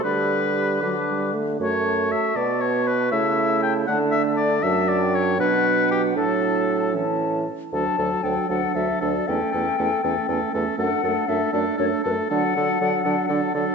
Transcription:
0.03 D3 G3 G4 B4 B5
0.82 D3 F#3 D4 D6
1.08 G3
1.34 A3
1.59 F#2 A3 F#4 C#5 A5
2.12 E5
2.36 B2 B3 F#4 D5
2.61 C#5
2.88 B4
3.12 C#3 A3 E4 E5 A5
3.63 G5
3.87 D3 A3 D4 F#5 A5
4.11 E5
4.37 D5
4.63 F#2 F#3 D4 E5 A5
4.89 D5
5.03 G5
5.15 C#5
5.39 B2 F#3 D4 B4 F#5
5.91 G4
6.16 A2 F#3 D4 A4 A5
6.93 E3 C#4 A5
7.72 D2 F#3 D4 A4 A5
7.98 D2 F#3 D4 A4
8.24 D2 F#3 D4 A4 G5
8.49 D2 F#3 D4 A4 F#5
8.75 D2 F#3 D4 A4 E5
9.01 D2 F#3 D4 A4 D5
9.28 E2 A3 C#4 A4 G5
9.52 E2 A3 C#4 A4
9.78 E2 A3 C#4 A4
10.03 E2 A3 C#4 A4
10.28 E2 A3 C#4 A4
10.53 E2 A3 C#4 A4
10.78 F#2 A3 D4 A4 F#5
11.02 F#2 A3 D4 A4
11.27 F#2 A3 D4 A4 E5
11.53 F#2 A3 D4 A4 D5
11.78 F#2 A3 D4 A4 C#5
12.04 F#2 A3 D4 A4 B4
12.30 D3 F#3 D4 A4 F#5
12.56 D3 F#3 D4 A4
12.80 D3 F#3 D4 A4
13.04 D3 F#3 D4 A4
13.28 D3 F#3 D4 A4
13.54 D3 F#3 D4 A4

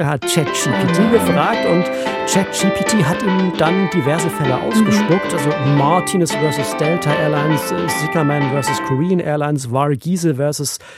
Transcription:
0.22 F4 A4
0.46 C2 C3 G3 E4 G4 C5, kick, muted conga
0.61 G2 D5
0.73 D4 B4, snare, low agogo
0.88 B4 C5 D5
1.00 C3 E3, kick, snare, high conga
1.13 A4, snare, low agogo
1.26 E4 G4 A4 C5, muted conga
1.41 snare
1.52 G2 C3 C5 E5, kick, snare, muted conga, high conga, low agogo
1.67 G4
1.80 G3, snare
2.06 E3 D4 G4 A4 C5, kick, snare, high conga, low agogo
2.21 C2
2.32 B4 D5, snare, low agogo
2.47 A1, muted clean electric guitar stroke
2.59 A2 C3 G3 G4 D5, kick, muted conga
2.73 C2
2.86 D4 A4 C5 D5, snare, low agogo
3.13 C2 E3 C5, kick, snare, high conga
3.22 B4
3.27 B4, snare, low agogo
3.39 E4 G4 B4, muted clean electric guitar stroke, muted conga
3.53 snare
3.65 C2 G2 E4 G4 A4, kick, snare, low agogo
3.92 G3 A4, muted conga
4.06 C2 G4
4.18 E3 D4 E4 G4, kick, snare, high conga, low agogo
4.33 A4
4.44 G2 F4 A4, snare, low agogo
4.71 D2 D3 D4 E4 F4 G4 C5, kick, muted conga
4.86 A1 D5
4.97 F4 B4, snare, low agogo
5.11 B4 C5 D5
5.24 D3 D4, kick, snare, high conga
5.38 A4, snare, low agogo
5.50 G4 A4 C5, muted conga
5.64 snare
5.77 D3, muted nylon-string guitar stroke, kick, snare, muted conga, high conga, low agogo
5.91 G4
6.04 F4
6.30 D4 A4 E5, kick, snare, high conga, low agogo
6.44 D2
6.56 A4 C5, snare, low agogo
6.72 E2 G4
6.83 F2 G3 G4 D5, kick
6.97 F2
7.09 C4 A4 C5 D5, snare, low agogo
7.36 F2 F3 C5, kick, snare, high conga
7.50 B4, snare, low agogo
7.62 G4 A4, muted conga
7.77 snare
7.88 F2 C3 G4, kick, snare, low agogo
8.16 G1 G3 A4, muted conga, high conga
8.31 G4
8.41 A1 A2, kick, snare, high conga, low agogo
8.56 A4
8.67 C2 C3 E3 C5, kick, crash, muted conga, low agogo
8.71 G3 D4 E4

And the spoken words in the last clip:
Er hat ChatGPT Oh gefragt und ChatGPT hat ihm dann diverse Fälle ausgespuckt. Also Martinez versus Delta Airlines, äh, Zickerman versus Korean Airlines, Varghese versus